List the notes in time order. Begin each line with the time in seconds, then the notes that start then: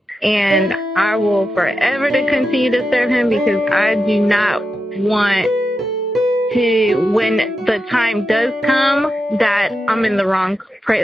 0.50 D2 E4
1.21 A3
1.55 D2 F#3
1.91 A3
2.10 D4
2.27 A3
2.43 E4
2.61 D2
2.79 D4
3.31 D4
3.68 D2 F#3
4.03 A3
4.38 A3
4.73 D2
5.44 B4
5.79 D2 A4
6.15 B4
6.51 A4
6.85 D2 F#4
7.22 E4
7.58 F#4
7.90 D2 E4
8.29 D4
8.63 D4
8.98 G2
9.69 B3
10.04 G2 B3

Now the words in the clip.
and I will forever to continue to serve him because I do not want to when the time does come that I'm in the wrong